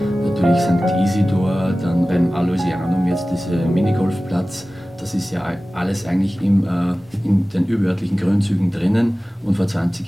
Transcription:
Already playing: C#2 G#2 C#3 G#3 F4 G#4 A#4 C#5
0.43 F3 C#5 F5
0.82 F#2 C#5 F#5
1.23 C#3
1.66 A#3
2.12 F#4
2.59 G#5
2.85 F#5
3.11 C#4 D#5
3.46 F#2
3.54 C#3
3.61 A#3
3.68 F#4
3.76 C#5
3.84 F#5

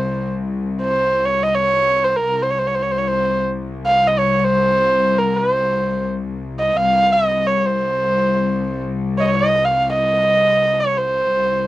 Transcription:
Already playing: C2 C5
0.82 C5
1.25 C#5
1.43 D#5
1.55 C#5
2.04 C5
2.16 A#4
2.25 C2
2.42 C5
2.50 C#5
2.58 C5
2.67 C#5
2.75 C5
2.82 C#5
2.92 C5
2.98 C#5
3.08 C5
3.86 F5
4.08 D#5
4.19 C#5
4.44 C5
5.18 A#4
5.37 C5
6.59 D#5
6.77 C2 F5
7.13 D#5
7.47 C#5
7.66 C5
9.18 C#5 D#5
9.27 C#5
9.35 D#5
9.65 F5
9.93 D#5
10.80 C#5
10.98 C5
11.34 C2

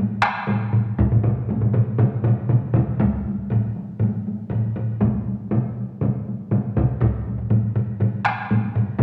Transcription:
0.10 taiko high
0.22 taiko rim, taiko high
0.36 taiko high
0.47 taiko low-mid, taiko high
0.61 taiko high
0.73 taiko low-mid, taiko high
0.87 taiko high
0.99 taiko, taiko low-mid, taiko mid, taiko high
1.12 taiko low-mid, taiko mid, taiko high
1.23 taiko low-mid, taiko mid, taiko high
1.38 taiko high
1.49 taiko low-mid, taiko mid, taiko high
1.61 taiko low-mid, taiko mid, taiko high
1.74 taiko low-mid, taiko mid, taiko high
1.88 taiko high
1.99 taiko low-mid, taiko mid, taiko high
2.14 taiko high
2.24 taiko low-mid, taiko mid, taiko high
2.39 taiko high
2.49 taiko low-mid, taiko mid, taiko high
2.64 taiko high
2.74 taiko, taiko low-mid, taiko mid, taiko high
2.90 taiko high
3.00 taiko, taiko low-mid, taiko high
3.15 taiko high
3.28 taiko high
3.41 taiko high
3.50 taiko low-mid, taiko high
3.76 taiko high
3.89 taiko high
4.00 taiko low-mid, taiko high
4.15 taiko high
4.28 taiko high
4.40 taiko high
4.50 taiko low-mid, taiko high
4.66 taiko high
4.76 taiko low-mid, taiko high
4.90 taiko high
5.01 taiko, taiko mid, taiko high
5.16 taiko high
5.28 taiko high
5.40 taiko high
5.51 taiko mid, taiko high
5.77 taiko high
5.91 taiko high
6.01 taiko mid, taiko high
6.16 taiko high
6.28 taiko high
6.40 taiko high
6.51 taiko mid, taiko high
6.77 taiko, taiko mid, taiko high
6.90 taiko high
7.01 taiko, taiko low-mid, taiko high
7.15 taiko high
7.27 taiko high
7.38 taiko low-mid, taiko high
7.50 taiko low-mid, taiko high
7.76 taiko low-mid, taiko high
7.89 taiko high
8.00 taiko low-mid, taiko high
8.14 taiko high
8.25 taiko rim, taiko high
8.39 taiko high
8.50 taiko low-mid, taiko high
8.63 taiko high
8.75 taiko low-mid, taiko high
8.88 taiko high
8.99 taiko

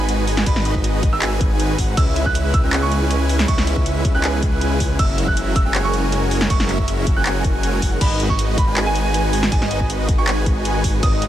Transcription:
Already playing: G#1 G#3 D#4 F#4 B4 G#5 B5
0.09 closed hi-hat
0.27 open hi-hat
0.37 snare
0.46 G#1 G#3 D#4 F#4 B4 D#5 B5, kick, closed hi-hat, crash
0.56 snare
0.65 closed hi-hat
0.75 kick
0.84 closed hi-hat
1.03 kick, closed hi-hat
1.13 G#1 G#3 D#4 F#4 B4 G#5 E6
1.22 clap, closed hi-hat
1.41 kick, closed hi-hat
1.60 closed hi-hat
1.78 G#1 G#3 D#4 F#4 B4 F#5, kick, open hi-hat
1.97 C#2 C#3 G#3 B3 C#4 E4 B4 E5 E6, kick, closed hi-hat, crash
2.16 closed hi-hat
2.26 F#6, kick
2.35 closed hi-hat
2.54 E6, kick, closed hi-hat
2.64 C#2 G#3 C#4 E4 B4 G#5
2.73 clap, closed hi-hat
2.82 C#6
2.92 closed hi-hat
3.11 closed hi-hat
3.29 open hi-hat
3.39 snare
3.48 C#2 G#3 C#4 E4 B4 E5 C#6, kick, closed hi-hat, crash
3.58 snare
3.67 closed hi-hat
3.77 kick
3.86 closed hi-hat
4.05 kick, closed hi-hat
4.15 C#2 G#3 C#4 E4 B4 G#5 F#6
4.24 clap, closed hi-hat
4.43 kick, closed hi-hat
4.61 closed hi-hat
4.80 kick, open hi-hat
4.99 F#1 F#3 G#3 C#4 E4 F#4 G#4 A#4 E5 E6, kick, closed hi-hat, crash
5.18 closed hi-hat
5.28 F#6, kick
5.37 closed hi-hat
5.56 E6, kick, closed hi-hat
5.65 F#1 G#3 C#4 F#4 A#4 G#5
5.75 clap, closed hi-hat
5.84 C#6
5.94 closed hi-hat
6.12 closed hi-hat
6.31 open hi-hat
6.41 snare
6.50 F#1 G#3 C#4 F#4 A#4 E5 C#6, kick, closed hi-hat, crash
6.60 snare
6.69 clap, closed hi-hat
6.79 kick
6.88 closed hi-hat
7.07 kick, closed hi-hat
7.16 F#1 G#3 C#4 F#4 A#4 G#5 F#6
7.26 clap, closed hi-hat
7.44 kick, closed hi-hat
7.63 closed hi-hat
7.82 F#1 G#3 C#4 F#4 A#4 F#5, kick, open hi-hat
8.01 G#1 G#3 D#4 F#4 B4 D#5 B5, kick, closed hi-hat, crash
8.20 closed hi-hat
8.30 C#6, kick
8.39 closed hi-hat
8.58 B5, kick, closed hi-hat
8.67 G#1 G#3 D#4 F#4 B4 G#5
8.77 clap, closed hi-hat
8.86 G#5
8.95 closed hi-hat
9.14 closed hi-hat
9.33 open hi-hat
9.43 snare
9.52 G#1 G#3 D#4 F#4 B4 D#5 G#5, kick, closed hi-hat, crash
9.62 snare
9.71 closed hi-hat
9.81 kick
9.90 closed hi-hat
10.09 kick, closed hi-hat
10.18 G#1 G#3 D#4 F#4 B4 G#5 C#6
10.27 clap, closed hi-hat
10.46 kick, closed hi-hat
10.65 closed hi-hat
10.84 kick, open hi-hat
11.03 G#1 G#3 D#4 F#4 B4 D#5 D#6, kick, closed hi-hat, crash
11.22 closed hi-hat

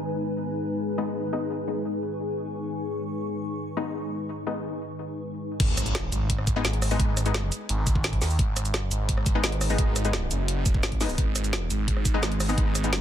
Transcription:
Already playing: G#3 D#4 B4 G#5 B5
0.02 G#4
0.98 G#3 B3 D#4
1.02 C#6
1.33 G#3 B3 D#4
1.67 G#3 B3 D#4
3.77 G#3 B3 D#4
4.47 G#3 B3 D#4
5.60 G#1, kick, closed hi-hat, crash, impact
5.77 cross-stick, closed hi-hat, shaker
5.86 closed hi-hat, shaker
5.95 snare, closed hi-hat
6.12 G#1, closed hi-hat, shaker
6.30 kick, closed hi-hat
6.38 cross-stick
6.47 kick, closed hi-hat, shaker
6.56 G#3 B3 D#4
6.65 snare, closed hi-hat, shaker
6.73 closed hi-hat
6.82 cross-stick, open hi-hat, shaker
6.91 G#3 B3 D#4, shaker
7.00 kick, closed hi-hat
7.17 cross-stick, closed hi-hat, shaker
7.26 G#3 B3 D#4, closed hi-hat, shaker
7.34 snare, closed hi-hat
7.52 closed hi-hat, shaker
7.69 G#1, closed hi-hat
7.87 kick, closed hi-hat, shaker
7.95 kick
8.04 snare, closed hi-hat, shaker
8.13 kick, closed hi-hat
8.22 D#2, snare, open hi-hat, shaker
8.30 shaker
8.39 G#1, kick, closed hi-hat
8.56 cross-stick, closed hi-hat, shaker
8.65 closed hi-hat, shaker
8.74 snare, closed hi-hat
8.91 G#1, closed hi-hat, shaker
9.09 kick, closed hi-hat
9.17 cross-stick
9.26 kick, closed hi-hat, shaker
9.35 G#3 B3 D#4
9.44 snare, closed hi-hat, shaker
9.52 closed hi-hat
9.61 cross-stick, open hi-hat, shaker
9.70 G#3 B3 D#4, shaker
9.78 kick, closed hi-hat
9.96 cross-stick, closed hi-hat, shaker
10.05 G#3 B3 D#4, closed hi-hat, shaker
10.13 snare, closed hi-hat
10.31 F#1, closed hi-hat, shaker
10.48 closed hi-hat
10.66 kick, closed hi-hat, shaker
10.74 kick
10.83 G#1, snare, closed hi-hat, shaker
10.92 kick, closed hi-hat
11.01 G#3 B3 D#4, snare, open hi-hat, shaker
11.09 shaker
11.18 G#1, kick, closed hi-hat
11.36 cross-stick, closed hi-hat, shaker
11.44 closed hi-hat, shaker
11.53 snare, closed hi-hat
11.70 G#1, closed hi-hat, shaker
11.88 kick, closed hi-hat
11.97 cross-stick
12.05 kick, closed hi-hat, shaker
12.14 G#3 B3 D#4
12.23 snare, closed hi-hat, shaker
12.32 closed hi-hat
12.40 cross-stick, open hi-hat, shaker
12.49 G#3 B3 D#4, shaker
12.58 G#1, kick, closed hi-hat
12.75 cross-stick, closed hi-hat, shaker
12.84 G#3 B3 D#4, closed hi-hat, shaker
12.93 snare, closed hi-hat

